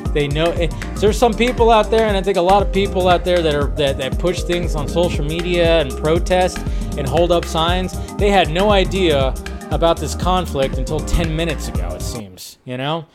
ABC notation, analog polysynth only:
X:1
M:4/4
L:1/16
Q:"Swing 16ths" 1/4=118
K:Fdor
V:1 name="Analog polysynth"
[G,DF]6 [G,DF]4 [G,DF]4 [G,DG]2 | [A,EG]6 [A,EG]8- [A,EG]2 | [A,EG]6 [A,Eg]4- [A,Eg] [A,EG]4- [A,EG] | [A,EG]6 [A,EG]8- [A,EG]2 |
[A,EG]6 [A,EG]4- [A,EG] [A,EG]4- [A,EG] | [G,DF]6 [G,DF]8- [G,DF]2 |]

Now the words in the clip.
they know it, there's some people out there and i think a lot of people out there that are that, that push things on social media and protest and hold up signs they had no idea about this conflict until 10 minutes ago it seems you know?